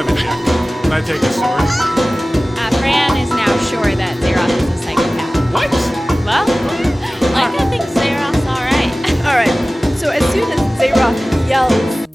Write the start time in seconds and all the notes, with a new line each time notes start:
0.08 B1 B2 B5, kick, ride
0.27 A#5
0.31 B5, ride
0.46 D#2 F#3 B3 D#4 F#4, snare, ride
0.68 D#4 F#4, muted upright bass stroke, ride
0.83 F#2 G#2, kick, ride
1.06 ride
1.21 F#2 A2, snare, ride
1.38 A#5
1.42 F#5 B5, muted upright bass stroke, ride
1.58 E1 E2 G#5 C#6, kick, ride
1.79 B5 E6, ride
1.96 G#1 E3 G#3 B3 E4, snare, ride
2.18 B3 E4, ride
2.34 B1 B2, kick, ride
2.56 ride
2.70 C#2 E3 G#3 B3 E4, snare, ride
2.89 E4 G5 A#5 B5
2.93 B3, muted upright bass stroke, ride
3.08 E1 E2 G#5 C#6, kick, ride
3.31 B5 E6, muted upright bass stroke, ride
3.45 G#1 E3 G#3 B3 E4, snare, ride
3.68 B3 E4, ride
3.84 B1 B2, kick, ride
4.06 ride
4.21 C#2 E3 G#3 B3 E4, kick, snare
4.35 snare
4.43 B3 E4, snare
4.59 E1 E2, kick, ride
4.82 muted upright bass stroke, ride
4.92 C6
4.96 G#1 E3 G#3 B3 E4 C#6, snare, ride
5.19 B3 E4 B5, muted upright bass stroke, ride
5.34 B1 B2 E6, kick, ride
5.55 C#6, muted upright bass stroke, ride
5.71 C#2 E3 G#3 B3 E4 B5, snare, ride
5.93 B3 E4 G#5, muted upright bass stroke, ride
6.09 E1 E2 C#6, kick, ride
6.31 G#5, muted upright bass stroke, ride
6.46 G#1 E3 G#3 B3 E4, snare, ride
6.69 snare, ride
6.84 B1 B2, kick, ride
7.06 ride
7.21 C#2 E3 G#3 B3 E4 D6, snare, ride
7.42 B3 E4 B5, ride
7.58 E1 E2 G5, kick, ride
7.79 E5, muted upright bass stroke, ride
7.96 G#1 E3 G#3 B3 E4 E5, snare, ride
8.18 B3 E4, muted upright bass stroke, snare, ride
8.33 B1 B2, kick, ride
8.55 ride
8.71 C#2 E3 G#3 B3 E4, snare, ride
8.92 B3 E4, ride
9.08 E1 E2, kick, ride
9.30 ride
9.45 G#1 E3 G#3 B3 E4, snare, ride
9.67 B3 E4, muted upright bass stroke, ride
9.83 B1 B2, kick, ride
10.05 muted upright bass stroke, ride
10.19 C#2 E3 G#3 B3 E4 D6, kick, snare, ride
10.41 B3 E4 B5, ride
10.57 A1 A2 G5, kick, ride
10.79 E5, ride
10.93 C#2 E3 A3 C#4 E4 E5, snare, ride
11.15 C#4 E4, muted upright bass stroke, snare, ride
11.31 E2, kick, ride
11.54 muted upright bass stroke, ride
11.68 F#2 E3 A3 C#4 E4, snare, ride
11.90 C#4 E4, muted upright bass stroke, ride